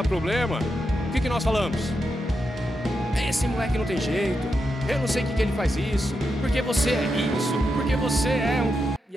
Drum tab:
CC |----------------|----------------|----------------|x---------------|
RD |x-x-x-x-x-x-x-x-|x-x-x-x-x-x-x-x-|x-x-x-x-x-x-x-x-|----------------|
HH |----------------|----------------|----------------|--o-o-o-o-o-o-o-|
SD |----o-------o---|----oo------o---|----o-------o---|----o-------o---|
BD |o-----o-o-o-----|o-----o-o-o-----|o-----o-o-o---o-|o-----o-o-o-----|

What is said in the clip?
a problema, o que, que nós falamos? Esse moleque não tem jeito, eu não sei o que, que ele faz isso, porque você é isso, porque você é um. E